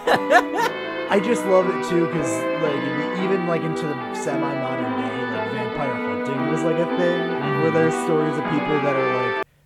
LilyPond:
<<
  \new Staff \with { instrumentName = "Violin" } { \time 2/4 \key e \minor \tempo 4 = 115 b'4 a'4 | b'4 b'4 | c''4 a'4 | g'4 g'8 a'8 |
r4 a'4~ | a'4 b'4 | g'8 b'8 a'4 | g'4 fis'8 e'8 |
\key e \phrygian gis'4 a'4 | }
  \new Staff \with { instrumentName = "Violin" } { \time 2/4 \key e \minor b'4 c''4 | b'2 | c''4 b'4 | g'4. r8 |
e'4 c'8 b8 | a8 b4. | g'2~ | g'2 |
\key e \phrygian gis'4 a'4 | }
  \new Staff \with { instrumentName = "Grand piano" } { \time 2/4 \key e \minor g,8 <e' b'>8 a,,8 <e' c''>8 | b,,8 <dis' b'>8 e,8 <e' b'>8 | a,,8 <e' c''>8 b,,8 <b b'>8 | e,8 g8 b'8 g8 |
e,16 b'16 g'16 b16 b'16 g'16 b16 b'16 | fis,16 b'16 a'16 dis'16 b'16 a'16 dis'16 b'16 | e,16 b'16 g'16 e'16 b'16 g'16 e'16 b'16 | g,16 b'16 g'16 e'16 b'16 g'16 e'16 b'16 |
\key e \phrygian b,,16 d''16 gis'16 e'16 c,16 c''16 a'16 e'16 | }
  \new Staff \with { instrumentName = "Cello" } { \time 2/4 \key e \minor d'8. e'16 fis'8. fis'16 | dis'8. fis'16 g'8. g'16 | e'8. d'16 dis'8. fis'16 | e'4. r8 |
e'4 c'8 b8 | a8 b4. | e'4 c'8 b8 | a8 b4. |
\key e \phrygian b8 g'4. | }
>>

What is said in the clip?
I just love it too because like the even like into the semi modern day, like vampire hunting was like a thing where mm-hmm. there's stories of people that are like,